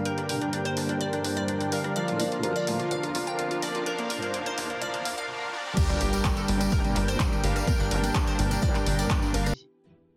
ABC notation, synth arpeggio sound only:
X:1
M:4/4
L:1/16
Q:1/4=126
K:Gm
V:1 name="Synth arpeggio sound"
B D B D D c D D d D D d D D B D | d F d F F d F F f F F g F F d F | B B, B B, B, c B, B, d B, B, f z4 | G G, G G, G, A G, G, B G, G, c G, G, G G, |
B D B D D c D D d D D d D D B D |]